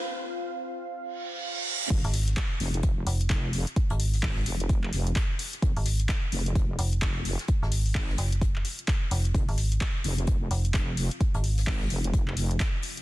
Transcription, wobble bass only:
X:1
M:4/4
L:1/8
Q:"Swing 16ths" 1/4=129
K:Fm
V:1 name="Wobble bass" clef=bass
z8 | F,,, z2 F,,,2 z F,,, z | z2 A,,, F,,,2 F,,, z2 | F,,, z2 F,,,2 z F,,, z |
z2 A,,, z4 z | F,,, z2 F,,,2 z F,,, z | z2 A,,, F,,,2 F,,, z2 |]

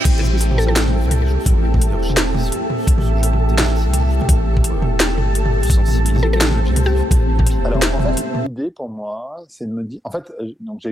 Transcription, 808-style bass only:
X:1
M:4/4
L:1/16
Q:"Swing 16ths" 1/4=170
K:Am
V:1 name="808-style bass" clef=bass
A,,,8- A,,,3 C,,4 z | A,,,4- A,,, E,,,6- E,,, z4 | A,,,8- A,,,3 C,,4 z | A,,,4- A,,, E,,,4- E,,, G,,,4- G,,, C,, |
A,,,8- A,,,3 C,,4 z | A,,,4- A,,, E,,,6- E,,, z4 |]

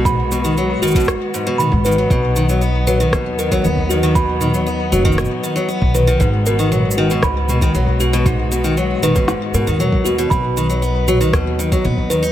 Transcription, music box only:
X:1
M:4/4
L:1/8
Q:1/4=117
K:B
V:1 name="Music box"
b z2 F z2 b B | z3 B z A z F | b z2 F z3 B | z A z F b z2 F |
z3 B z A z F | b z2 F z3 B |]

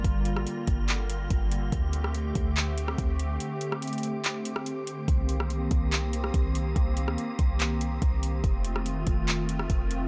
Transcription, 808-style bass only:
X:1
M:4/4
L:1/16
Q:1/4=143
K:Cdor
V:1 name="808-style bass" clef=bass
G,,,3 A,,, z2 G,,,6 G,,,4 | D,,6 D,,6 D,,4 | z16 | C,,6 C,,6 C,,4 |
C,,3 D,, z2 C,,6 C,,4 | F,,,6 F,,,6 F,,,4 |]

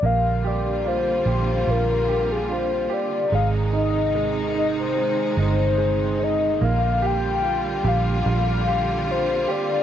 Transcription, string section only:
X:1
M:4/4
L:1/8
Q:1/4=73
K:Bbmix
V:1 name="String section" clef=bass
[D,G,B,F]8 | [C,E,A,E]8 | [D,G,B,F]8 |]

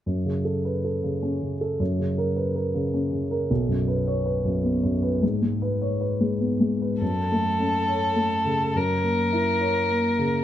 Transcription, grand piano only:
X:1
M:3/4
L:1/8
Q:1/4=104
K:F#m
V:1 name="Grand piano"
(3F,, C, A (3B A C, (3C C, A | (3F,, C, ^A (3B A C, (3C C, A | (3B,,, F,, B (3c B F,, (3B, F,, B | (3G,, G, B (3c B G, (3B, G, B |
F,, A, C c A, C, | F,, ^A, E c A, C, |]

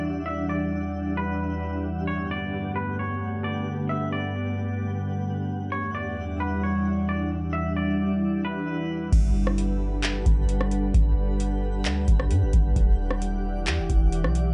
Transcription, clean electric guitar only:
X:1
M:4/4
L:1/8
Q:1/4=132
K:G
V:1 name="Clean electric guitar"
z e d3 B3 | z ^c d2 B c2 d | z e d6 | z ^c d2 B c2 d |
z e d3 B3 | z8 | z8 | z8 |]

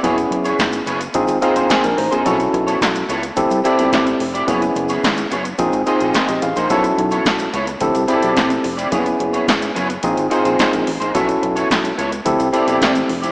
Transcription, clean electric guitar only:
X:1
M:4/4
L:1/16
Q:1/4=108
K:F#dor
V:1 name="Clean electric guitar"
[B,EGc] z2 [B,EGc] z2 [B,EGc] z3 [^A,DG^B] [A,DGB] [A,DGB] z2 [A,DGB] | [B,EAc] z2 [B,EAc] z2 [B,EAc] z3 [=CE=G=d] [CEGd] [CEGd] z2 [CEGd] | [B,EGc] z2 [B,EGc] z2 [B,EGc] z3 [^A,DG^B] [A,DGB] [A,DGB] z2 [A,DGB] | [B,EAc] z2 [B,EAc] z2 [B,EAc] z3 [=CE=G=d] [CEGd] [CEGd] z2 [CEGd] |
[B,EGc] z2 [B,EGc] z2 [B,EGc] z3 [^A,DG^B] [A,DGB] [A,DGB] z2 [A,DGB] | [B,EAc] z2 [B,EAc] z2 [B,EAc] z3 [=CE=G=d] [CEGd] [CEGd] z2 [CEGd] |]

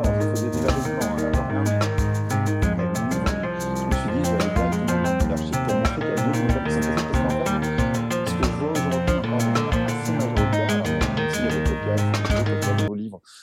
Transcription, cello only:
X:1
M:4/4
L:1/16
Q:1/4=93
K:Ablyd
V:1 name="Cello" clef=bass
A,, z2 E,, z2 E,,3 A,,3 A,,2 A,, z | F,, z2 C,, z2 C,,3 F,,3 F,,2 F,, z | E,, z2 B,, z2 B,,3 E,,3 E,,2 E,, z | B,, z2 F,, z2 F,,3 B,,3 B,,2 B,, z |
A,, z2 E,, z2 E,,3 A,,3 A,,2 A,, z |]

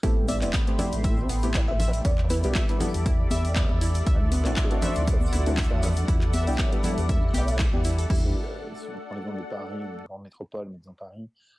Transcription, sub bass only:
X:1
M:4/4
L:1/16
Q:"Swing 16ths" 1/4=119
K:Em
V:1 name="Sub bass" clef=bass
A,,,3 E,,, z3 A,,,3 A,,,3 A,,,3 | E,,3 B,,, z3 E,,3 E,,3 E,,3 | D,,3 A,,, z3 D,,3 D,,3 E,,3 | E,,3 B,,, z3 E,,3 B,,,3 E,,3 |
E,,2 z12 z2 |]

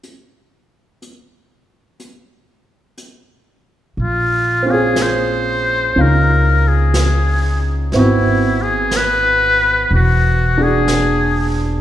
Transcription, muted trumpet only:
X:1
M:4/4
L:1/8
Q:"Swing" 1/4=61
K:Abmix
V:1 name="Muted trumpet"
z8 | F A c2 B A2 z | =E A =B2 G A2 z |]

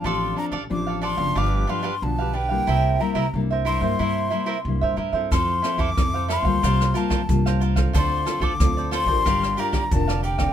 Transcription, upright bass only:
X:1
M:4/4
L:1/16
Q:1/4=91
K:F
V:1 name="Upright bass" clef=bass
A,,,2 z A,,, A,,,3 _G,,, =G,,,2 z2 =B,,,4 | C,,2 z C,, C,,3 G,, G,,2 z2 C,, B,, A,, G,, | F,,2 z F,, F,,3 D,, C,,2 z2 C,,4 | D,,2 z D,, D,,3 A,,, G,,,2 z2 F,,,4 |]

